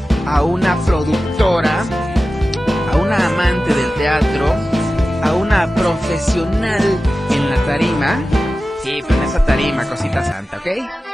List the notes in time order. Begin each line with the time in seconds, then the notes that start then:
0.10 C2 E3 C4 G4 E5 G5 C6, kick, snare, closed hi-hat
0.35 G1, kick, closed hi-hat
0.61 A1 E3 C4 E4 G4 C5, snare, closed hi-hat
0.86 F1 F3 C4 A4 F5 A5, kick, closed hi-hat
1.12 F3 C4 E4 A4 C5, snare, closed hi-hat
1.25 C4 A4
1.38 A1 F3 C4 A4, kick, closed hi-hat
1.51 B3 G4
1.63 F3 A3 C4 F4 A4 C5, snare, closed hi-hat
1.77 E3 C4
1.89 C#2 F4 A4 C5, snare, closed hi-hat
2.15 C2 E3 C4 G4 E5, kick, snare, closed hi-hat
2.41 G1, kick, closed hi-hat
2.56 B4
2.66 G1 E3 C4 E4 G4 C5, snare, closed hi-hat
2.92 G1 G3 A3 A4 B4 D5 A5, kick, closed hi-hat
3.00 B3
3.18 D3 B3 A4 C5, snare, closed hi-hat
3.44 B1 D3 B3 A4 B4, kick, closed hi-hat
3.69 D3 B3 D4 A4 B4, snare, closed hi-hat
3.96 C#2 D4 A4 B4, closed hi-hat
4.21 C2 D#3 C4 G4 C5 E5 C6, kick, snare, closed hi-hat
4.28 E3
4.47 G1 E4, kick, closed hi-hat
4.72 A1 E3 C4 D4 E4 G4 C5, snare, closed hi-hat
4.97 F1 F3 C4 A4 A5, kick, closed hi-hat
5.24 F3 C4 A4, snare, closed hi-hat
5.50 A1 F3 C4 A4, kick, closed hi-hat
5.75 F3 C4 F4 A4 C5, snare, closed hi-hat
6.01 C#2 D4 F4 A4 C5, snare, closed hi-hat
6.27 C2 E3 C4 E4 G4 E5 G5, kick, snare, closed hi-hat
6.52 G1, kick, closed hi-hat
6.68 G4
6.78 A1 E3 C4 E4 G4 C5, snare, closed hi-hat
7.04 G1 G3 B3 A4 B4 D5 G5 A5 B5, kick, crash
7.30 D3 B3 A4, snare, closed hi-hat
7.43 D4 B4
7.55 B1 D3 B3 G4 A4, kick, closed hi-hat
7.68 G3 E4
7.80 A1 D3 B3 D4 A4 B4, snare, closed hi-hat
7.94 F3 D4
8.07 G1 D4 A4 B4, snare, closed hi-hat
8.31 C2 E3 G3 C4 E4 G4 C5 E5 C6 E6, kick, snare, crash
8.60 A4
8.86 G4
9.04 D#4
9.09 C2 E3 G3 C4 E4 G4 C5, kick, snare
9.48 C2 E3 G3 C4 E4 G4 C5, kick, snare, crash
9.63 E4
9.74 high tom
10.00 mid tom
10.13 F4, floor tom
10.26 floor tom